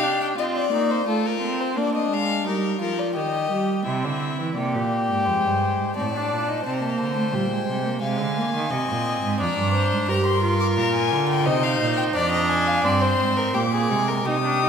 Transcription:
Already playing: violin G4 F5
0.03 viola D4
0.21 violin G5
0.38 viola C4, violin F4 D#5
0.56 violin D5
0.72 viola A#3, violin D#4
0.91 violin C5
1.07 viola A3, violin F4 A4
1.26 violin A#4
1.42 viola C4
1.61 violin C5
1.76 viola A#3, violin D4 D5
1.95 violin D#5
2.11 viola G#3, violin F5
2.46 viola G3, violin D#4 A#4
2.81 viola F3, violin F4 A#4
2.99 violin D5
3.16 viola D#3, violin G4 D#5
3.52 viola G3
3.86 cello C3, viola C4, violin E4 E5
4.04 cello D3
4.40 cello E3
4.57 cello C3, viola A#3, violin G4 D5
4.74 cello A#2
5.09 cello G#2
5.26 cello F2, viola G#3, violin C5
5.44 cello G2
5.79 cello G#2
5.96 cello A2, viola C4, violin D5 A5
6.14 viola D4
6.32 cello A#2
6.49 viola D#4
6.65 cello C3, viola C4, violin C5 A5
6.74 violin A#5
6.82 viola A#3, violin A5
6.89 violin A#5
6.97 cello D3, violin A5
7.06 violin A#5
7.14 viola A3, violin A5
7.34 cello A#2, viola G3, violin G5
7.51 viola G#3
7.68 cello C3
7.86 viola A#3
8.03 cello C3, viola G#3, violin F5 G#5
8.20 cello D3
8.38 viola A#3
8.54 cello D#3
8.71 cello C3, viola C4, violin D#5
8.89 cello A#2
9.23 cello G#2
9.40 cello F2, viola D4, violin D5 A#5
9.57 cello G2
9.74 violin C5
9.91 cello G#2
10.08 cello G2, viola G4, violin A#4 A#5
10.26 violin C6
10.43 viola F4
10.61 violin D6
10.77 cello A#2, violin A#5
10.95 violin G#5
11.12 cello D3
11.29 violin G5
11.46 cello C3, viola D#4, violin C5 D#5
11.63 violin F5
11.81 cello A#2
11.97 violin G5
12.15 cello F2, viola D4, violin D5 A#5
12.32 violin D#5
12.49 violin G#5
12.67 violin F5
12.84 cello G2, viola C4, violin D5 C6
13.02 violin C5
13.20 cello G#2
13.36 violin A#4
13.54 cello A#2, viola A#3, violin G4 D6
13.72 violin G#4
13.90 cello C3, viola G#3
14.08 violin A#4
14.26 cello C3, viola D#4, violin G4 D#6
14.45 viola D4
14.63 viola D#4

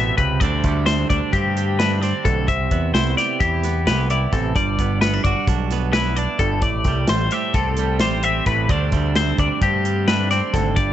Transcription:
Already playing: picked electric bass A1, clean electric guitar B2 G3 C4 G4 E5
0.18 picked electric bass C#2, clean electric guitar C3 B4, kick, closed hi-hat
0.40 picked electric bass D2, clean electric guitar D2 D3 G3 C4 D5, kick, closed hi-hat
0.45 clean electric guitar D4
0.64 picked electric bass D2, clean electric guitar G3, kick, closed hi-hat
0.86 clean electric guitar C4 C5, snare, closed hi-hat
1.10 picked electric bass D2, clean electric guitar D4 D5, kick, closed hi-hat
1.33 picked electric bass G2, clean electric guitar C4 G4, kick, closed hi-hat
1.57 clean electric guitar G3, closed hi-hat
1.79 clean electric guitar D4 B4, snare, closed hi-hat
2.02 clean electric guitar C4 D5, snare, closed hi-hat
2.24 picked electric bass B1, clean electric guitar D2 A4, kick, closed hi-hat
2.48 picked electric bass C2, clean electric guitar C3 E5, kick, closed hi-hat
2.71 picked electric bass E2, clean electric guitar B3, kick, closed hi-hat
2.94 picked electric bass C2, clean electric guitar E4 C5, snare, closed hi-hat
3.17 clean electric guitar G4 D5, snare, closed hi-hat
3.40 picked electric bass E2, clean electric guitar E4 G4, kick, closed hi-hat
3.63 clean electric guitar B3, snare, closed hi-hat
3.87 picked electric bass C2, clean electric guitar G4 B4, snare, closed hi-hat
4.10 clean electric guitar E4 D5, closed hi-hat
4.33 picked electric bass A1, clean electric guitar C3 A4, kick, snare, closed hi-hat
4.56 picked electric bass G1, clean electric guitar G2 D5, kick, closed hi-hat
4.79 picked electric bass G1, clean electric guitar B3, kick, closed hi-hat
5.01 clean electric guitar B3 B4, snare, closed hi-hat
5.14 clean electric guitar D4
5.24 picked electric bass G1, clean electric guitar F#4 D5, kick, closed hi-hat
5.47 picked electric bass B1, clean electric guitar D4, kick, snare, closed hi-hat
5.71 clean electric guitar B3, snare, closed hi-hat
5.93 clean electric guitar E4 B4, snare, closed hi-hat
6.16 clean electric guitar D4 D5, closed hi-hat
6.39 picked electric bass G1, clean electric guitar G2 A4, kick, closed hi-hat
6.62 picked electric bass A1, clean electric guitar A2 D5, kick, closed hi-hat
6.84 picked electric bass C2, clean electric guitar G3, kick, snare, closed hi-hat
7.07 picked electric bass A1, clean electric guitar C4 C5, snare, closed hi-hat
7.31 clean electric guitar G4 E5, snare, closed hi-hat
7.54 picked electric bass C2, clean electric guitar C4 A4, kick, snare, closed hi-hat
7.77 clean electric guitar G3, closed hi-hat
8.00 picked electric bass A1, clean electric guitar G4 C5, snare, closed hi-hat
8.23 clean electric guitar C4 E5, closed hi-hat
8.46 picked electric bass A1, clean electric guitar A2 B4, kick, snare, closed hi-hat
8.69 clean electric guitar D2 D3 G3 C4 D4 D5, picked electric bass D2, kick, closed hi-hat
8.92 picked electric bass D2, clean electric guitar G3, kick, snare, closed hi-hat
9.15 clean electric guitar C4 C5, snare, closed hi-hat
9.38 picked electric bass D2, clean electric guitar D4 D5, kick, closed hi-hat
9.62 picked electric bass G2, clean electric guitar C4 G4, kick, closed hi-hat
9.85 clean electric guitar G3, closed hi-hat
10.08 clean electric guitar D4 B4, snare, closed hi-hat
10.31 clean electric guitar C4 D5, snare, closed hi-hat
10.54 picked electric bass G#1, clean electric guitar D2 A4, kick, snare, closed hi-hat
10.76 picked electric bass G1, clean electric guitar G2 D5, kick, closed hi-hat

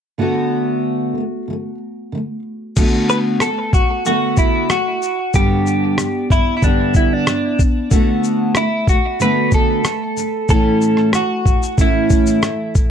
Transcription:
0.18 steel-string acoustic guitar D3 A3 B3 F#4
1.15 steel-string acoustic guitar D3 A3
1.48 steel-string acoustic guitar D3 A3
2.12 steel-string acoustic guitar D3 A3
2.76 steel-string acoustic guitar D3 A3 B3 F#4, kick, crash, shaker
3.09 clean electric guitar B4, shaker
3.40 steel-string acoustic guitar D3 A3, clean electric guitar A4, cross-stick, shaker
3.73 steel-string acoustic guitar D3 A3, clean electric guitar F#4, kick, shaker
4.05 steel-string acoustic guitar D3 A3 B3 F#4, clean electric guitar F#4, shaker
4.37 clean electric guitar E4, kick, shaker
4.69 steel-string acoustic guitar D3 A3, clean electric guitar F#4, cross-stick, shaker
5.02 shaker
5.34 steel-string acoustic guitar G2 D3 G3 B3 D4 G4, clean electric guitar G4, kick, shaker
5.67 shaker
5.98 steel-string acoustic guitar G2 D3 G3, cross-stick, shaker
6.30 steel-string acoustic guitar G2 D3 G3, clean electric guitar E4, kick, shaker
6.57 clean electric guitar E4
6.62 steel-string acoustic guitar G2 D3 G3 B3 D4 G4, clean electric guitar D4, kick, shaker
6.94 clean electric guitar E4, kick, shaker
7.13 clean electric guitar D4
7.26 steel-string acoustic guitar G2 D3 G3, cross-stick, shaker
7.59 kick, shaker
7.90 steel-string acoustic guitar D3 A3 B3 F#4, kick, shaker
8.24 shaker
8.55 steel-string acoustic guitar D3 A3, clean electric guitar E4, cross-stick, shaker
8.87 steel-string acoustic guitar D3 A3, clean electric guitar F#4, kick, shaker
9.19 steel-string acoustic guitar D3 A3 B3 F#4, clean electric guitar B4, shaker
9.52 clean electric guitar A4, kick, shaker
9.84 steel-string acoustic guitar D3 A3, cross-stick, shaker
10.16 steel-string acoustic guitar D3 A3, shaker
10.49 steel-string acoustic guitar A2 E3 A3 C#4 E4, clean electric guitar A4, kick, shaker
10.82 shaker
10.97 cross-stick
11.13 steel-string acoustic guitar A2 E3, clean electric guitar F#4, cross-stick, shaker
11.45 steel-string acoustic guitar A2 E3, kick, shaker
11.63 shaker
11.77 steel-string acoustic guitar A2 E3 A3 C#4 E4, clean electric guitar E4, kick, shaker
12.10 kick, shaker
12.27 shaker
12.42 steel-string acoustic guitar A2 E3, cross-stick, shaker
12.75 kick, shaker

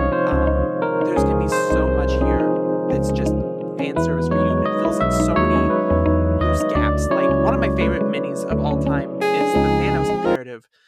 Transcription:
Already playing: tine electric piano C3 F3 D#4 C5 C#5 D#5 F5, tonewheel organ D#3 G#3 D#4 F4
0.11 tine electric piano F3 C4 D#4 C5, muted clean electric guitar stroke
0.31 analog synth bass C#2, clean electric guitar C#4
0.47 clean electric guitar D#4
0.82 tine electric piano A#4, muted clean electric guitar stroke
1.01 clean electric guitar D#4
1.16 analog synth bass C#2, clean electric guitar C#4, tine electric piano G#4
1.52 tine electric piano C5, muted clean electric guitar stroke
1.70 analog synth bass C2, clean electric guitar D#4
1.88 muted clean electric guitar stroke
2.21 tine electric piano F3 C4 D#4 G#4, clean electric guitar C#4
2.40 clean electric guitar D#4
2.56 muted clean electric guitar stroke
2.90 analog synth bass C#2, clean electric guitar C4
3.10 clean electric guitar C#4
3.26 clean electric guitar D#4
3.61 muted clean electric guitar stroke
3.79 clean electric guitar C#4
3.95 analog synth bass E2, tonewheel organ D#3 G#3 B3 F#4, clean electric guitar E4, tine electric piano B4
4.30 tine electric piano F#3 G#3 D#4 C#5, muted clean electric guitar stroke
4.50 clean electric guitar D#4
4.66 tine electric piano D#5
4.85 analog synth bass B1, clean electric guitar E4
5.00 analog synth bass B1, tine electric piano E5, muted clean electric guitar stroke
5.20 clean electric guitar D#4
5.36 analog synth bass D#2, tine electric piano F#3 G#3 D#4 C#5
5.56 clean electric guitar C#4
5.70 tine electric piano B4, muted clean electric guitar stroke
5.90 analog synth bass E2, clean electric guitar C#4
6.06 analog synth bass E2, clean electric guitar D#4
6.41 analog synth bass D#2, tine electric piano D#5, muted clean electric guitar stroke
6.61 clean electric guitar D#4
6.74 analog synth bass D2, tonewheel organ C#3 F#3 A3 E4, clean electric guitar D4, tine electric piano D5
7.10 tine electric piano F#3 C#4 E4 C#5, muted clean electric guitar stroke
7.29 analog synth bass C#2, clean electric guitar C#4
7.47 muted clean electric guitar stroke
7.81 clean electric guitar A3, tine electric piano B4
8.01 clean electric guitar G#3
8.17 muted clean electric guitar stroke
8.51 analog synth bass D2, clean electric guitar A3
8.71 clean electric guitar C#4
8.87 clean electric guitar C#4
9.20 tenor saxophone G#4, muted clean electric guitar stroke
9.41 clean electric guitar D4
9.53 analog synth bass C#2, tine electric piano F3 G#3 C4 D#4, clean electric guitar C#4
9.92 muted clean electric guitar stroke
10.09 analog synth bass G#1, clean electric guitar D#4
10.24 analog synth bass G#1, tine electric piano F3 G#3 C4 F4, tenor saxophone A#4

